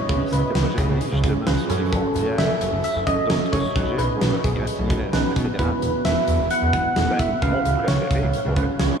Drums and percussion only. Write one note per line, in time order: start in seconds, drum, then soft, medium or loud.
0.09 kick loud
0.09 closed hi-hat medium
0.33 closed hi-hat medium
0.55 snare loud
0.55 closed hi-hat medium
0.78 kick medium
0.78 closed hi-hat medium
1.01 closed hi-hat medium
1.24 kick medium
1.24 closed hi-hat medium
1.47 snare loud
1.47 closed hi-hat medium
1.70 closed hi-hat medium
1.93 kick loud
1.93 closed hi-hat medium
2.16 closed hi-hat medium
2.38 snare loud
2.38 closed hi-hat medium
2.61 closed hi-hat medium
2.84 closed hi-hat medium
3.07 kick medium
3.07 closed hi-hat medium
3.30 snare loud
3.30 closed hi-hat medium
3.53 kick medium
3.53 closed hi-hat medium
3.76 kick loud
3.76 closed hi-hat medium
3.99 closed hi-hat medium
4.21 snare loud
4.21 closed hi-hat medium
4.44 kick medium
4.44 closed hi-hat medium
4.67 closed hi-hat medium
4.90 kick medium
4.90 closed hi-hat medium
5.13 snare loud
5.13 closed hi-hat medium
5.36 kick medium
5.36 closed hi-hat medium
5.59 kick loud
5.59 closed hi-hat medium
5.82 closed hi-hat medium
6.05 snare loud
6.05 closed hi-hat medium
6.28 closed hi-hat medium
6.51 closed hi-hat medium
6.73 kick medium
6.73 closed hi-hat medium
6.96 snare loud
6.96 closed hi-hat medium
7.19 kick medium
7.19 closed hi-hat medium
7.42 kick loud
7.42 closed hi-hat medium
7.65 closed hi-hat medium
7.88 snare loud
7.88 closed hi-hat medium
8.11 kick medium
8.11 closed hi-hat medium
8.33 closed hi-hat medium
8.56 kick medium
8.56 closed hi-hat medium
8.79 snare loud
8.79 closed hi-hat medium